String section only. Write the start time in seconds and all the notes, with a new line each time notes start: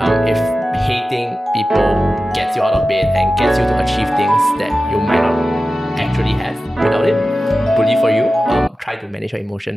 3.42 D3 A3 D4
5.12 D3 F#4
6.80 B2 A3 C#4
8.49 D3 A3 D4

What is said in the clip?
Um, if hating people gets you out of bed and gets you to achieve things that you might not actually have without it, Mm. Bully for you. Um, try to manage your emotion.